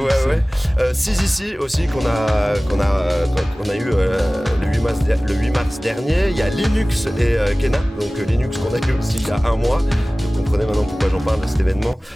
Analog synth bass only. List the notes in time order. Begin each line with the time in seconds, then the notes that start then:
0.25 A1
0.53 F#1
0.65 C#2
1.07 F#1
1.19 F#2
1.74 B1
2.01 B1
2.44 D2
2.71 B1
2.83 B1
3.92 B1
4.19 B1
4.61 D2
4.88 B1
5.01 B1
6.10 F#1
6.37 F#1
6.80 A1
7.07 F#1
7.19 F#1
8.28 F#1
8.56 F#1
8.98 A1
9.25 F#1
9.37 F#1
9.92 E1
10.07 A1
10.47 B1
10.74 B1
11.16 D2
11.43 B1
11.56 B1